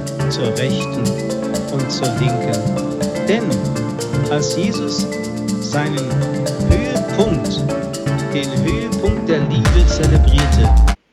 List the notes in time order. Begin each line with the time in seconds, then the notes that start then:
Already playing: C#3 G3 A3 E4 A4 C#5
0.06 E4, shaker
0.19 C#4 E4 G4 A4, muted conga, low conga, shaker
0.31 A4, shaker
0.44 C#5, muted conga, shaker
0.56 shaker
0.69 high conga, shaker
0.80 C#4, muted conga, shaker
0.93 A4, shaker
1.05 C#5, muted conga, high conga, shaker
1.18 A3, shaker
1.30 C5, muted conga, shaker
1.42 C#4 E4 G4 A4, shaker
1.54 D5, muted conga, high conga, shaker
1.68 shaker
1.78 C3 D3 F3 D4 E4 F4 A4 C5, shaker
1.92 muted conga, shaker
2.03 F4 F5, shaker
2.16 D3 E4 F4 A4 C5, muted conga, low conga, shaker
2.27 A4 F5, shaker
2.41 C5, muted conga, shaker
2.52 D5, shaker
2.65 high conga, low conga, shaker
2.76 D4 C5, muted conga, shaker
2.90 A4, shaker
3.01 D5, muted conga, high conga, shaker
3.15 D3 A3 E4 F4 A4 C5, shaker
3.26 muted conga, shaker
3.39 D4, shaker
3.50 C5, muted conga, high conga, shaker
3.63 low conga, shaker
3.75 A#2 D4 F4 A4 C5, shaker
3.89 muted conga, shaker
3.99 F4 A#4, shaker
4.13 A#2 D4 F4 A4 C5, muted conga, low conga, shaker
4.24 A4, shaker
4.38 C5, muted conga, shaker
4.50 shaker
4.63 high conga, shaker
4.74 D4, muted conga, shaker
4.87 A4, shaker
4.98 D5, muted conga, high conga, shaker
5.12 A3, shaker
5.23 muted conga, shaker
5.36 D4, shaker
5.48 muted conga, high conga, shaker
5.61 shaker
5.72 C3 E3 D4 E4 G4 A#4, shaker
5.86 muted conga, shaker
5.97 E4 C5, shaker
6.10 C3 D4 E4 G4 A4, muted conga, low conga, shaker
6.21 A4 C5, shaker
6.34 C5, muted conga, shaker
6.46 D5, shaker
6.59 high conga, low conga, shaker
6.71 D4 D5, muted conga, shaker
6.84 A4, shaker
6.95 D5 E5, muted conga, high conga, shaker
7.08 C3 A3 D4 E4 G4 A4, shaker
7.19 E5, muted conga, shaker
7.33 D4, shaker
7.44 D5, muted conga, high conga, shaker
7.57 low conga, shaker
7.69 C#3 G3 A3 C#4 E4 G4 A4 C#5, shaker
7.82 muted conga, shaker
7.93 E4, shaker
8.06 C#4 E4 G4 A4, muted conga, high conga, low conga, shaker
8.18 A4, shaker
8.31 C#5, muted conga, shaker
8.43 shaker
8.56 high conga, low conga, shaker
8.67 C#4, muted conga, shaker
8.80 A4, shaker
8.92 C#5, muted conga, high conga, shaker
9.05 A3, shaker
9.17 high tom
9.29 C#4 E4 G4 A4, high tom
9.41 mid tom
9.54 mid tom
9.65 D2 D3 F3 A3 C4 D4 E4 F4 A4 D5, kick, clap, crash, shaker
9.78 muted conga, shaker
9.90 F4 D5
10.03 D2 C4 E4 F4 G4, closed hi-hat, mid tom, muted conga, low conga, shaker
10.15 A4 F5, kick, shaker
10.27 C5, closed hi-hat, muted conga, shaker
10.39 D2 F5, clap
10.52 closed hi-hat, mid tom, high conga, low conga, shaker
10.64 A1 D4 G5, kick, muted conga, shaker
10.77 A4, closed hi-hat, shaker
10.88 D5 F5, clap, muted conga, high conga